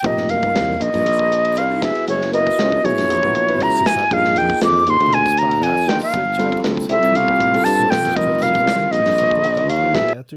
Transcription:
0.04 fretless electric bass F1, grand piano F3 A#3 D#4 G4, flute D#5, kick, hi-hat pedal, ride
0.17 snare
0.29 grand piano F3 A#3 D#4 A#4, flute F5, hi-hat pedal, ride
0.43 kick, ride
0.55 fretless electric bass C2, snare, hi-hat pedal, ride
0.81 fretless electric bass A#1, flute D#5, hi-hat pedal, ride
0.94 fretless electric bass A#1, ride
1.06 hi-hat pedal, ride
1.19 kick
1.32 hi-hat pedal, ride
1.45 ride
1.57 fretless electric bass C2, flute F5, hi-hat pedal, ride
1.81 fretless electric bass F#1, grand piano F#3 B3 E4 G#4, flute E5, kick, snare, hi-hat pedal, ride
1.95 muted fretless electric bass stroke, snare, ride
2.08 fretless electric bass F#1, flute C#5, hi-hat pedal, ride
2.21 snare
2.33 grand piano F#3 B3 E4 A#4, flute D#5, hi-hat pedal, ride
2.47 kick, ride
2.59 fretless electric bass C#2, snare, hi-hat pedal, ride
2.72 kick
2.83 fretless electric bass B1, grand piano F#3 B3 E4 G#4, flute C#5, hi-hat pedal, ride
2.97 fretless electric bass A#1, snare, ride
3.10 hi-hat pedal, ride
3.23 grand piano F#3 B3 E4 F#4, kick
3.35 kick, hi-hat pedal, ride
3.48 grand piano F#3 B3 E4 B4, ride
3.60 fretless electric bass C#2, flute A#5, hi-hat pedal, ride
3.86 fretless electric bass A#1, flute G#5, snare, hi-hat pedal, ride
3.99 muted fretless electric bass stroke, snare, ride
4.11 fretless electric bass A#1, grand piano F3 A#3 D#4 G#4, flute F5, kick, hi-hat pedal, ride
4.25 snare
4.36 grand piano F3 A#3 D#4 G#4, flute G5, hi-hat pedal, ride
4.49 kick, ride
4.61 fretless electric bass F2, flute D6, snare, hi-hat pedal, ride
4.87 fretless electric bass D#2, flute C6, hi-hat pedal, ride
5.00 fretless electric bass D2, ride
5.12 flute G#5, hi-hat pedal, ride
5.26 kick
5.37 flute A#5, hi-hat pedal, ride
5.51 ride
5.63 fretless electric bass F2, flute G#5, hi-hat pedal, ride
5.87 fretless electric bass D2, grand piano F3 A#3 D#4 F4, flute G5, snare, hi-hat pedal, ride
6.01 flute F5, ride
6.13 fretless electric bass G1, kick, hi-hat pedal, ride
6.39 grand piano G3 C4 F4 A4, hi-hat pedal, ride
6.52 kick, ride
6.64 fretless electric bass D2, snare, hi-hat pedal, ride
6.77 kick
6.89 fretless electric bass C2, grand piano G3 C4 F4 A4, flute E5, hi-hat pedal, ride
7.03 fretless electric bass C2, ride
7.15 flute F5, hi-hat pedal, ride
7.28 grand piano G3 C4 F4 G4, kick
7.40 kick, hi-hat pedal, ride
7.54 grand piano G3 C4 F4 A4, ride
7.64 fretless electric bass G2, flute A5, hi-hat pedal, ride
7.90 fretless electric bass F2, flute G5, snare, hi-hat pedal, ride
8.05 snare, ride
8.16 fretless electric bass F1, grand piano G3 C4 F4 A#4, flute D#5, kick, hi-hat pedal, ride
8.41 grand piano G3 C4 F4 A#4, flute F5, hi-hat pedal, ride
8.55 kick, ride
8.66 fretless electric bass C2, snare, hi-hat pedal, ride
8.91 fretless electric bass A#1, flute D#5, hi-hat pedal, ride
9.05 fretless electric bass A#1, snare, ride
9.18 hi-hat pedal, ride
9.31 kick
9.44 hi-hat pedal, ride
9.57 ride
9.68 fretless electric bass D#2, flute F5, hi-hat pedal, ride
9.93 fretless electric bass F#1, grand piano F#3 B3 E4 G#4, flute E5, kick, snare, hi-hat pedal, ride
10.08 ride

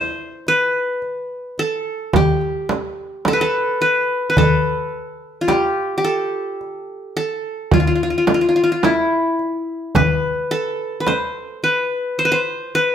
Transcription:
Already playing: qanun D4 E4 C5
0.47 qanun B4, darbuka ka
1.02 darbuka ka
1.58 qanun A4, darbuka ka
2.13 qanun G4, darbuka dum, frame drum
2.41 darbuka ka
2.69 darbuka tek, frame drum
3.25 qanun A4, darbuka tek, frame drum
3.33 qanun B4
3.41 qanun A4
3.81 qanun B4, darbuka ka
4.30 qanun B4
4.37 qanun A4, frame drum, darbuka dum
5.41 qanun F4
5.48 qanun G4, darbuka tek, frame drum
5.98 qanun G4
6.04 qanun A4, darbuka ka
6.61 darbuka ka
7.17 qanun A4
7.71 qanun F4, frame drum, darbuka dum
7.80 qanun F4
7.87 qanun F4
7.95 qanun F4
8.00 qanun F4, darbuka ka
8.10 qanun F4
8.18 qanun F4
8.27 qanun F4, darbuka tek, frame drum
8.34 qanun F4
8.41 qanun F4
8.49 qanun F4
8.56 qanun F4
8.64 qanun F4
8.72 qanun F4
8.83 qanun E4, darbuka tek, frame drum
9.39 darbuka ka
9.95 qanun B4, darbuka dum, frame drum
10.51 qanun A4
11.00 qanun B4
11.07 qanun C5, darbuka tek, frame drum
11.63 qanun B4, darbuka ka
12.18 qanun C5, darbuka ka
12.25 qanun B4
12.32 qanun C5
12.75 qanun B4, darbuka ka

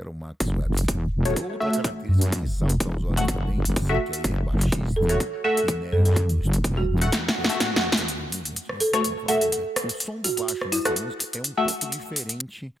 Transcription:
0.40 wobble bass F#1, kick, closed hi-hat
0.64 wobble bass F#1
0.77 closed hi-hat
0.88 wobble bass E1, kick, closed hi-hat
1.25 synth stab A3 F#4 C#5, closed hi-hat
1.36 kick, closed hi-hat
1.60 synth stab A3 F#4 E5
1.73 closed hi-hat
1.84 kick, closed hi-hat
2.08 wobble bass F#2
2.21 closed hi-hat
2.32 kick, closed hi-hat
2.56 wobble bass F#1
2.69 closed hi-hat
2.80 wobble bass E1, kick, closed hi-hat
3.17 synth stab A3 F#4 F#5, closed hi-hat
3.28 wobble bass F#1, kick, closed hi-hat
3.65 wobble bass F#1, closed hi-hat
3.76 wobble bass F#1, kick, closed hi-hat
3.89 synth stab A3 F#4 E5
4.13 closed hi-hat
4.24 wobble bass F#1, kick, closed hi-hat
4.48 wobble bass F#1
4.61 closed hi-hat
4.72 wobble bass E1, kick, closed hi-hat
4.96 marimba A4
5.09 synth stab A3 F#4 C#5, closed hi-hat
5.20 kick, closed hi-hat
5.44 synth stab A3 F#4 E5, marimba A4
5.57 marimba A4, closed hi-hat
5.68 kick, closed hi-hat
5.92 wobble bass F#2, marimba A4
6.05 marimba A4, closed hi-hat
6.16 kick, closed hi-hat
6.29 closed hi-hat
6.40 wobble bass F#1
6.53 closed hi-hat
6.64 wobble bass E1, kick, closed hi-hat
6.77 marimba F#4
7.01 synth stab A3 F#4 F#5, closed hi-hat
7.12 snare, closed hi-hat, swell
7.28 snare
7.44 snare
7.49 synth stab A3 F#4 E5, closed hi-hat
7.60 snare, closed hi-hat
7.76 snare
7.92 snare
7.97 closed hi-hat
8.08 closed hi-hat
8.32 open hi-hat
8.45 closed hi-hat
8.56 closed hi-hat
8.69 cross-stick
8.80 marimba A4, open hi-hat
8.93 synth stab A3 F#4 C#5, cross-stick, closed hi-hat
9.04 closed hi-hat
9.28 synth stab A3 F#4 E5, marimba A4, open hi-hat
9.41 marimba A4, closed hi-hat
9.52 closed hi-hat
9.76 cross-stick, open hi-hat
9.89 closed hi-hat
10.00 closed hi-hat
10.24 marimba F#4, open hi-hat
10.37 marimba F#4, closed hi-hat
10.48 closed hi-hat
10.61 cross-stick
10.72 marimba E4, open hi-hat
10.85 synth stab A3 F#4 F#5, cross-stick, closed hi-hat
10.96 closed hi-hat
11.20 open hi-hat
11.33 closed hi-hat
11.44 closed hi-hat
11.57 synth stab A3 F#4 E5
11.68 open hi-hat
11.81 closed hi-hat
11.92 closed hi-hat
12.16 open hi-hat
12.29 closed hi-hat

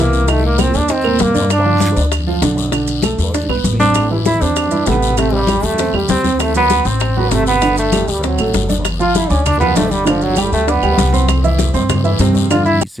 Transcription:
Already playing: grand piano E3 E4
0.00 upright bass C2, trombone A#3
0.13 high conga, short guiro, maracas
0.27 grand piano D#3 D#4, trombone A3, high bongo, high conga, long guiro, claves, maracas
0.44 trombone A#3, high bongo, high conga
0.58 grand piano A#3 A#4, trombone C4, high bongo, high conga, short guiro, claves, maracas
0.74 upright bass D#2, trombone D4, high bongo, short guiro, maracas
0.88 grand piano D#4 D#5, high bongo, high conga, long guiro, maracas
0.92 trombone C4
1.04 grand piano A#3 A#4, high bongo, high conga, claves
1.19 upright bass G2, trombone A#3, high bongo, low bongo, high conga, short guiro, maracas
1.34 grand piano D4 D5, high conga, short guiro, maracas
1.50 trombone D4, high bongo, high conga, long guiro, claves, maracas
1.65 grand piano F3 F4, high conga
1.80 high bongo, high conga, short guiro, maracas
1.96 upright bass D2, grand piano D4 D5, high conga, short guiro, maracas
2.11 high bongo, high conga, long guiro, claves, maracas
2.27 grand piano F3 F4, high conga
2.42 upright bass B1, grand piano D3 D4, high bongo, low bongo, high conga, short guiro, maracas
2.57 high conga, short guiro, maracas
2.72 grand piano D3 D4, high bongo, high conga, long guiro, claves, maracas
2.87 high bongo, high conga, maracas
3.02 grand piano A3 A4, high bongo, high conga, short guiro, claves, maracas
3.18 upright bass E2, high bongo, short guiro, maracas
3.34 grand piano D4 D5, high bongo, high conga, long guiro, maracas
3.48 upright bass B1, grand piano B3 B4, high bongo, high conga, claves
3.64 upright bass A1, high conga, short guiro, maracas
3.79 grand piano C4 C5, trombone D4, low bongo, high conga, short guiro, maracas
3.94 high bongo, high conga, long guiro, claves, maracas
4.11 grand piano E3 E4, high conga
4.25 trombone E4, high bongo, high conga, short guiro, maracas
4.41 upright bass E2, grand piano C4 C5, trombone D4, high conga, short guiro, maracas
4.56 high bongo, high conga, long guiro, claves, maracas
4.71 grand piano E3 E4, high conga, maracas
4.86 upright bass A1, grand piano C3 A3, trombone B3, high bongo, low bongo, high conga, short guiro, maracas
5.02 high conga, short guiro, maracas
5.17 grand piano C3 C4, trombone A3, high bongo, high conga, long guiro, claves, maracas
5.32 trombone G3, high bongo, high conga
5.47 grand piano G3 G4, high bongo, high conga, short guiro, claves, maracas
5.63 upright bass E2, trombone A3, high bongo, short guiro, maracas
5.78 grand piano C4 C5, high bongo, high conga, long guiro, maracas
5.93 upright bass E2, grand piano G3 G4, high bongo, high conga, claves
6.08 upright bass D2, trombone C4, high bongo, low bongo, high conga, short guiro, maracas
6.24 grand piano C4 C5, high conga, short guiro, maracas
6.40 trombone A3, high bongo, high conga, long guiro, claves, maracas
6.55 grand piano F#3 F#4, trombone B3, high conga, maracas
6.70 high bongo, high conga, short guiro, maracas
6.85 upright bass A1, grand piano C4 C5, trombone C4, high conga, short guiro, maracas
7.00 high bongo, high conga, long guiro, claves, maracas
7.16 grand piano F#3 F#4, trombone B3, high conga
7.31 upright bass G1, grand piano C3 C4, trombone A3, high bongo, low bongo, high conga, short guiro, maracas
7.46 trombone B3, high conga, short guiro, maracas
7.62 grand piano D3 D4, high bongo, high conga, long guiro, claves, maracas
7.77 trombone A3, high bongo, high conga, maracas
7.92 grand piano G3 G4, high bongo, high conga, short guiro, claves, maracas
8.08 upright bass D2, trombone G3, high bongo, short guiro, maracas
8.23 trombone F#3, grand piano C4 C5, high bongo, high conga, long guiro, maracas
8.38 upright bass A1, grand piano A3 A4, high bongo, high conga, claves, maracas
8.54 upright bass G1, high bongo, low bongo, high conga, short guiro, maracas
8.69 grand piano D4 D5, high conga, short guiro, maracas
8.85 high bongo, high conga, long guiro, claves, maracas
8.99 grand piano F3 F4 F5, trombone F4, high conga, maracas
9.15 trombone E4, high bongo, high conga, short guiro, maracas
9.30 upright bass D2, trombone C#4, grand piano D4 D5 D6, high conga, short guiro, maracas
9.45 trombone D4, high bongo, high conga, low conga, long guiro, claves, maracas
9.60 grand piano F3 F4 F5, trombone B3, high conga, low conga, maracas
9.76 upright bass G1, grand piano D3 D4 D5, trombone A3, high bongo, low bongo, high conga, short guiro, maracas
9.91 trombone G3, high conga, short guiro, maracas
10.06 grand piano D3 D4 D5, trombone F3, high bongo, high conga, long guiro, claves, maracas
10.21 trombone F#3, high bongo, high conga, maracas
10.36 grand piano G3 G4 G5, trombone G3, high bongo, high conga, short guiro, claves, maracas
10.52 upright bass D2, trombone A3, high conga, short guiro, maracas
10.67 trombone B3, grand piano D4 D5 D6, high bongo, high conga, long guiro, maracas
10.83 upright bass D2, grand piano G3 G4 G5, high bongo, high conga, claves, maracas
10.98 upright bass C2, high bongo, low bongo, high conga, short guiro, maracas
11.12 grand piano C4 C5 C6, high bongo, high conga, short guiro, maracas
11.28 high bongo, high conga, long guiro, claves, maracas
11.44 grand piano E3 E4 E5, high conga, maracas
11.58 high bongo, high conga, short guiro, maracas
11.74 upright bass G2, grand piano C4 C5 C6, high conga, short guiro, maracas
11.89 high bongo, high conga, low conga, long guiro, claves, maracas
12.04 grand piano E3 E4 E5, high conga, maracas
12.19 upright bass G2, grand piano C3 C4 C5, high bongo, low bongo, high conga, short guiro, maracas
12.35 high conga, short guiro, maracas
12.50 grand piano D3 D4 D5, trombone F4, high bongo, high conga, long guiro, claves, maracas
12.65 trombone E4, high bongo, high conga, maracas

